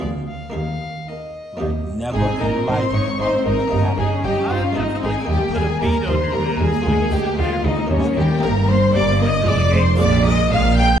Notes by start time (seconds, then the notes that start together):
Already playing: B3 F4
0.00 D2 B3 F4 G#4 D5
0.27 F5
0.50 A#3 D#4 G#4
0.54 D#2 F5
1.08 A#3 D#4 G#4 D#5
1.57 A#3 D#4 G4
1.61 D#2 A#3 D#4 G4
2.10 C4 D#4 G#4
2.15 G#1 G#2 D#4 G#4 G#5
2.28 C4
2.41 G#1 G#2 D#4 A#4 A#5
2.55 C4
2.67 G#1 G#2 D#4 C5 C6
2.81 C4
2.94 G#1 G#2 D#4 C#5 C#6
3.07 C4
3.20 G#1 G#2 D#4 C5 C6
3.33 C4
3.46 G#1 G#2 D#4 A#4 A#5
3.59 C4
3.68 A#3 C#4 D#4
3.72 G1 G2 D#4
3.86 C#4
3.98 G1 G2 D#4 G#4 G#5
4.13 C#4
4.25 G1 G2 D#4 G4 G5
4.39 C#4
4.50 G1 G2 D#4 F4 F5
4.65 C#4
4.73 G#3 C4 D#4 D#5
4.77 G#1 G#2 D#4
4.91 C4
5.03 G#1 G#2 D#4 G#4 G#5
5.17 C4
5.25 A#3 D#4
5.29 D#2 G3 G4 G5
5.43 A#3
5.56 D#2 G3 G#4 G#5
5.69 A#3
5.82 D#2 G3 A#4 A#5
5.95 A#3
6.08 D#2 G3 C5 C6
6.22 A#3
6.33 D#2 G3 A#4 A#5
6.47 A#3
6.60 D#2 G3 G#4 G#5
6.73 A#3
6.82 A#3 F4
6.86 D2 G#3
6.99 A#3
7.12 D2 G#3 G4 G5
7.26 A#3
7.38 D2 G#3 F4 F5
7.52 A#3
7.64 D2 G#3 D#4 D#5
7.78 A#3
7.87 A#3 D#4 C#5
7.91 D#2 G3 C#4
8.04 A#3
8.17 D#2 G3 G4 G5
8.30 A#3
8.39 G2 A#3 D#4
8.43 G1 G2 A#3 A#4 A#5
8.69 A#3 C5 C6
8.95 G1 G2 A#3 D5 D6
9.22 A#3 D#5 D#6
9.43 G#3 F4 G#4
9.48 F1 F2 G#3 D5 D6
9.73 G#3 C5 C6
9.96 A#3 F4 G#4
10.00 A#1 A#2 G#3 D5 D6
10.26 G#3 D#5 D#6
10.52 A#1 A#2 G#3 F5 F6
10.79 G#3 G5 G6